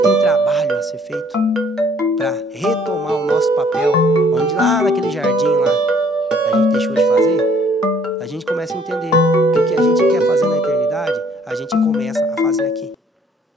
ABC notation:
X:1
M:12/8
L:1/16
Q:3/8=93
K:Glyd
V:1 name="Steel-string acoustic guitar"
d4 z16 z4 | G4 A2 B4 A6 G2 G4 A2 | B4 d6 c6 B2 A4 z2 | z8 G4 B4 A2 B2 c B B2 |
d4 z16 z4 |]
V:2 name="Balafon"
G2 z8 B4 B2 d4 c4- | c2 A6 z2 B4 F2 A4 G4- | G2 A6 z2 B4 B2 d4 c4- | c2 A6 z2 B4 F2 A4 G4- |
G2 A6 z2 B4 B2 d4 c4 |]
V:3 name="Balafon"
G,4 z2 B4 z2 A,4 z2 E4 z2 | G,4 z2 B4 z2 E,4 z2 B,4 z2 | G,4 z2 B4 z2 A,4 z2 E4 z2 | G,4 z2 B4 z2 E,4 z2 B,4 z2 |
G,4 z2 B4 z2 A,4 z2 E4 z2 |]